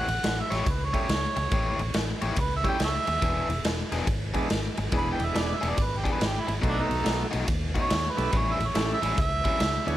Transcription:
Already playing: F#5
0.08 A1, muted overdriven electric guitar stroke, ride
0.24 A1, muted overdriven electric guitar stroke, snare, ride
0.41 E5
0.51 A1 A3 E4 G4 C#5, snare, ride
0.56 C#5
0.66 C#2, muted overdriven electric guitar stroke, kick, ride
0.71 B4
0.85 C#5
0.93 G3 A3 C#4 E4 G4 C#5, kick, ride
1.09 C#2, muted overdriven electric guitar stroke, snare, ride
1.36 C#2, muted overdriven electric guitar stroke, ride
1.51 A1 A3 E4 G4 C#5, kick, ride
1.79 A1, muted overdriven electric guitar stroke, ride
1.94 A1, muted overdriven electric guitar stroke, snare, ride
2.22 A1 A3 E4 G4 C#5, ride
2.36 C#2, muted overdriven electric guitar stroke, kick, ride
2.41 B4
2.56 E5
2.63 G3 A3 C#4 E4 G4 C#5, kick, ride
2.69 G5
2.80 C#2, muted overdriven electric guitar stroke, snare, ride
2.85 A4 C#5 E5
3.07 D#2, muted overdriven electric guitar stroke, ride
3.22 E1 E3 B3 D4 G#4, kick, ride
3.49 E1, muted overdriven electric guitar stroke, ride
3.64 E1, muted overdriven electric guitar stroke, snare, ride
3.92 E1 E3 B3 D4 G#4, snare, ride
4.07 G#1, muted overdriven electric guitar stroke, kick, ride
4.34 E3 G#3 B3 D4 E4 G#4, kick, ride
4.50 G#1, muted overdriven electric guitar stroke, snare, ride
4.77 G#1, muted overdriven electric guitar stroke, ride
4.92 E1 E3 G#3 B3 D4 E4 G#4, kick, ride
4.97 B5
5.12 G5
5.20 E1, muted overdriven electric guitar stroke, ride
5.25 E5
5.35 E1, muted overdriven electric guitar stroke, snare, ride
5.39 D5
5.55 E5
5.61 E1 E3 B3 D4 G#4, ride
5.69 D5
5.77 G#1, muted overdriven electric guitar stroke, kick, ride
5.83 B4
5.98 G4
6.04 E3 B3 D4 G#4, kick, ride
6.12 B4
6.20 G#1, muted overdriven electric guitar stroke, snare, ride
6.27 G4
6.41 E4
6.47 G#1, muted overdriven electric guitar stroke, ride
6.62 B1 B2 A3 B3 D#4 F#4 A4, kick, ride
6.68 D4
6.82 D#4
6.90 B1, muted overdriven electric guitar stroke, ride
7.04 B1, muted overdriven electric guitar stroke, snare, ride
7.31 B1 B2 A3 D#4 F#4, ride
7.47 D#2, muted overdriven electric guitar stroke, kick, ride
7.75 B2 A3 D#4 F#4, kick, ride
7.81 C#5
7.90 D#2, muted overdriven electric guitar stroke, snare, ride
8.10 B4
8.17 B1 A3 C#4 E4 G4 A4, muted overdriven electric guitar stroke, ride
8.33 A1 A2 G3 C#4 E4, kick, ride
8.38 C#5
8.53 E5
8.60 A1, muted overdriven electric guitar stroke, ride
8.67 C#5
8.74 A1 A3 C#4 E4 G4 A4, muted overdriven electric guitar stroke, snare, ride
8.93 E5
9.02 A1 A2 G3 C#4 E4, ride
9.18 C#2 E5, muted overdriven electric guitar stroke, kick, ride
9.44 A2 G3 C#4 E4, kick, ride
9.60 C#2, muted overdriven electric guitar stroke, snare, ride
9.86 D2 B3 D4 E4 G#4 C#5, muted overdriven electric guitar stroke, ride

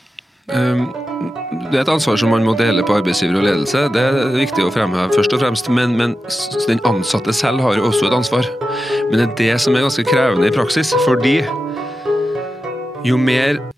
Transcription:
0.49 A3 C#4
0.78 E4
0.94 D4
1.07 E4
1.36 F#4
1.65 G#3 E4
1.95 D4
2.24 F#3 C#4
2.53 D4
2.81 E3 E4
3.11 F#4
3.40 C#3 G#4
3.67 F#4
3.82 E4
3.95 B2 D4
4.23 F#4
4.38 D4
4.52 G#3 E4
4.81 F#4
5.09 F#3 G#4
5.37 F#4
5.66 E3 E4
5.94 G#3
6.24 F#3
6.39 F#4
6.53 G#4
6.70 A4
6.84 E3 B4
7.01 A4
7.14 F#4
7.30 G#4
7.44 A3 F#4
7.75 A4
7.91 G#4
8.05 F#3 A4
8.33 B4
8.61 C#3 A4
8.89 G#4
9.19 D3 F#4
9.48 A4
9.65 G#4
9.76 A4
10.06 B4
10.36 E3 G#4
10.64 F#4
10.91 D3 B4
11.20 C#3 F#4
11.47 D3 E4
11.76 E3 F#4
12.05 D#3 G#4
12.35 F#3 F#4
12.64 E3 F#4
12.95 D3
13.26 C#3 E4
13.56 B2

